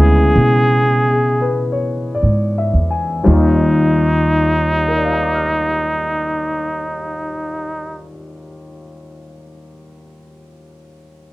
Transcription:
Already playing: D2 C#3 D3 E3 G#3 B3 E4 G#4
0.36 B2
1.10 G#4
1.41 B4
1.72 C#5
2.15 D5
2.23 G#2
2.58 E5
2.74 E2
2.91 G#5
3.24 D#2 D#3 G3 D#4 F4
3.30 D#4
4.88 A#4
4.97 D5
5.04 F5
5.13 A#5
5.23 D6
5.34 F6
5.46 A#6

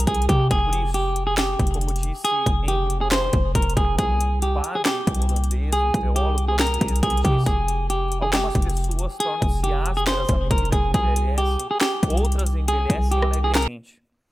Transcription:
0.00 closed hi-hat
0.07 C2 G#4, kick, closed hi-hat
0.15 closed hi-hat
0.22 closed hi-hat
0.29 C3 G4, kick, closed hi-hat
0.51 F1 G#4, kick, closed hi-hat
0.73 closed hi-hat
0.94 G4, closed hi-hat
1.16 closed hi-hat
1.27 G#4
1.38 G4, snare, clap, closed hi-hat
1.59 F1, kick, closed hi-hat
1.67 closed hi-hat
1.74 closed hi-hat
1.81 closed hi-hat
1.88 closed hi-hat
1.96 closed hi-hat
2.03 closed hi-hat
2.25 G#4, closed hi-hat
2.46 F1, kick, closed hi-hat
2.68 G4, closed hi-hat
2.90 closed hi-hat
3.01 G#4
3.11 C5, snare, clap, closed hi-hat
3.33 F1, kick, closed hi-hat
3.55 F1 A#4, kick, closed hi-hat
3.62 closed hi-hat
3.70 closed hi-hat
3.77 F1 G#4, kick, closed hi-hat
3.99 C2 G#4, kick, closed hi-hat
4.21 closed hi-hat
4.42 G4, closed hi-hat
4.64 closed hi-hat
4.75 G#4
4.85 G4, snare, clap, closed hi-hat
5.07 C2, kick, closed hi-hat
5.15 closed hi-hat
5.22 closed hi-hat
5.29 closed hi-hat
5.36 closed hi-hat
5.44 closed hi-hat
5.51 closed hi-hat
5.72 G#4, closed hi-hat
5.94 C2, kick, closed hi-hat
6.16 G4, closed hi-hat
6.38 closed hi-hat
6.48 G#4
6.59 A#4, snare, clap, closed hi-hat
6.67 closed hi-hat
6.74 closed hi-hat
6.81 C2, kick, closed hi-hat
6.88 closed hi-hat
6.96 closed hi-hat
7.03 C2 G#4, kick, closed hi-hat
7.10 closed hi-hat
7.17 closed hi-hat
7.25 C3 G4, kick, closed hi-hat
7.46 F1 G#4, kick, closed hi-hat
7.68 closed hi-hat
7.90 G4, closed hi-hat
8.12 closed hi-hat
8.22 G#4
8.33 G4, snare, clap, closed hi-hat
8.55 F1, kick, closed hi-hat
8.62 closed hi-hat
8.70 closed hi-hat
8.77 closed hi-hat
8.84 closed hi-hat
8.91 closed hi-hat
8.99 closed hi-hat
9.20 G#4, closed hi-hat
9.42 F1, kick, closed hi-hat
9.64 G4, closed hi-hat
9.86 closed hi-hat
9.97 G#4
10.07 C5, snare, clap, closed hi-hat
10.29 F1, kick, closed hi-hat
10.51 F1 A#4, kick, closed hi-hat
10.58 closed hi-hat
10.65 closed hi-hat
10.72 F1 G#4, kick, closed hi-hat
10.94 C2 G#4, kick, closed hi-hat
11.16 closed hi-hat
11.38 G4, closed hi-hat
11.60 closed hi-hat
11.71 G#4
11.81 G4, snare, clap, closed hi-hat
12.03 C2, kick, closed hi-hat
12.10 closed hi-hat
12.17 closed hi-hat
12.25 closed hi-hat
12.32 closed hi-hat
12.39 closed hi-hat
12.46 closed hi-hat
12.68 G#4, closed hi-hat
12.90 C2, kick, closed hi-hat
13.11 G4, closed hi-hat
13.22 cross-stick
13.33 closed hi-hat
13.44 G#4
13.55 A#4, snare, clap, closed hi-hat, reverse cymbal
13.62 closed hi-hat

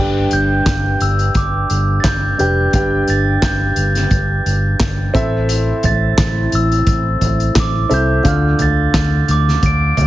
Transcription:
Already playing: G1 G2 D4 G4 B4 G5
0.31 G1 G6, closed hi-hat
0.66 G1, kick, snare, clap, closed hi-hat
1.00 G1 E6, closed hi-hat
1.19 closed hi-hat
1.35 G1 D6, kick, closed hi-hat
1.70 G1, closed hi-hat
2.00 A6, snare
2.04 G1 G6, kick, clap, closed hi-hat
2.38 F1 D4 G4 B4 G5 G6, closed hi-hat
2.73 G1 G2 D4 G4 B4 G5, kick, closed hi-hat
3.08 G1 A6, closed hi-hat
3.42 G1 G6, kick, snare, clap, closed hi-hat
3.76 G1, closed hi-hat
3.95 snare, closed hi-hat
4.11 G1, kick, closed hi-hat
4.46 G1, closed hi-hat
4.80 G1, kick, snare, clap, closed hi-hat
5.14 A1 A2 C4 E4 A4 E5, kick, closed hi-hat
5.49 closed hi-hat
5.83 A1 A6, closed hi-hat, floor tom
6.18 A1, kick, snare, clap, closed hi-hat
6.52 A1 E6, closed hi-hat
6.72 closed hi-hat
6.87 A1, kick, closed hi-hat
7.21 A1, closed hi-hat, floor tom
7.40 closed hi-hat
7.55 A1, kick, snare, clap, closed hi-hat
7.60 D6
7.89 C2 C4 E4 A4 E5, closed hi-hat
7.94 G6
8.23 D2 D3 D4 F4 A4 F5, kick, closed hi-hat
8.28 F6
8.59 D2 A6, closed hi-hat, floor tom
8.94 D2, kick, snare, clap, closed hi-hat
9.28 D2 D6, closed hi-hat
9.48 snare
9.63 D2 D7, kick, closed hi-hat
9.97 D2, closed hi-hat, floor tom

